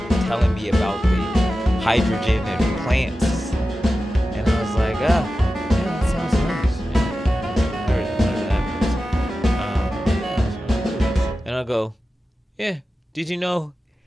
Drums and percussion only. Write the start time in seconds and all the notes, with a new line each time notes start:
0.10 kick, snare, hi-hat pedal
0.26 snare
0.34 snare
0.41 kick, snare
0.57 snare
0.73 kick, snare, hi-hat pedal
0.89 snare
0.97 snare
1.04 kick, snare
1.20 snare
1.35 kick, snare, hi-hat pedal
1.51 snare
1.59 snare
1.66 kick, snare
1.82 snare
1.97 kick, snare, hi-hat pedal
2.13 snare
2.21 snare
2.28 kick, snare
2.44 snare
2.59 kick, snare, hi-hat pedal
2.75 snare
2.91 kick, snare
3.06 snare
3.22 kick, snare, hi-hat pedal
3.37 snare
3.45 snare
3.53 kick, snare
3.68 snare
3.84 kick, snare, hi-hat pedal
4.00 snare
4.08 snare
4.15 kick, snare
4.31 snare
4.46 kick, snare, hi-hat pedal
4.62 snare
4.77 kick, snare
4.93 snare
5.08 kick, snare, hi-hat pedal
5.24 snare
5.31 snare
5.39 kick, snare
5.55 snare
5.70 kick, snare, hi-hat pedal
5.86 snare
5.94 snare
6.01 kick, snare
6.17 snare
6.32 kick, snare, hi-hat pedal
6.48 snare
6.56 snare
6.64 kick, snare
6.79 snare
6.95 kick, snare, hi-hat pedal
7.10 snare
7.18 snare
7.25 kick, snare
7.41 snare
7.56 kick, snare, hi-hat pedal
7.72 snare
7.88 kick, snare
8.04 snare
8.19 kick, snare, hi-hat pedal
8.35 snare
8.50 kick, snare
8.66 snare
8.81 kick, snare, hi-hat pedal
8.97 snare
9.13 kick, snare
9.21 snare
9.28 snare
9.44 kick, snare, hi-hat pedal
9.60 snare
9.75 kick, snare
9.91 snare
10.06 kick, snare, hi-hat pedal
10.22 snare
10.37 kick, snare
10.69 kick, snare, hi-hat pedal
10.84 snare
11.00 kick, snare
11.16 kick, crash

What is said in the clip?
telling me about the hydrogen and plants and I was like, ah, yeah, that sounds nice. Yeah, yeah, whatever, whatever that means. Um, like, yeah, that sounds cool. And I go, yeah, did you know?